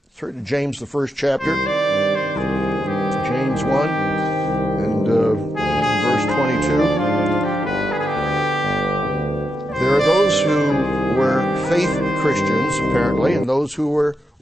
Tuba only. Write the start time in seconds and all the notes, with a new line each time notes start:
1.41 C2
1.90 G2
2.35 C2
2.84 G2
3.50 C2
3.97 G2
4.44 C2
4.93 G2
5.58 D2
6.06 G#2
6.53 D2
7.01 G#2
7.65 G1
8.15 D2
8.63 G1
9.10 D2
9.75 C2
10.24 G2
10.71 C2
11.19 G2
11.83 C2
12.32 G2
12.79 C2
13.28 G2